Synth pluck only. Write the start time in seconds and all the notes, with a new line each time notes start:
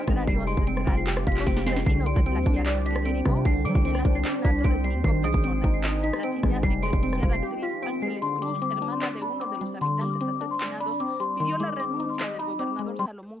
Already playing: C4 D#4 D#5
0.08 G#3
0.28 G3
0.47 G#3
0.67 C4
0.87 F4
1.07 G4
1.27 F4
1.47 C4
1.66 G#3
1.86 D3
2.06 G3
2.26 C4
2.46 D4
2.66 D5
2.86 D4
3.06 C4
3.25 G3
3.45 D3
3.65 G3
3.85 C4
4.05 D4
4.25 D5
4.45 D4
4.64 C4
4.84 G3
5.04 D#3
5.24 G#3
5.44 C4
5.64 D#4
5.84 D#5
6.04 D#4
6.24 C4
6.43 G#3
6.63 G3
6.83 G#3
7.03 C4
7.23 F4
7.43 G4
7.63 F4
7.82 C4
8.02 G#3
8.22 D3
8.42 G3
8.62 C4
8.82 D4
9.02 D5
9.22 D4
9.41 C4
9.61 G3
9.81 D3
10.01 G3
10.21 C4
10.41 D4
10.61 D5
10.80 D4
11.00 C4
11.20 G3
11.40 D#3
11.60 G#3
11.80 C4
12.00 D#4
12.20 D#5
12.39 D#4
12.59 C4
12.79 G#3
12.99 G3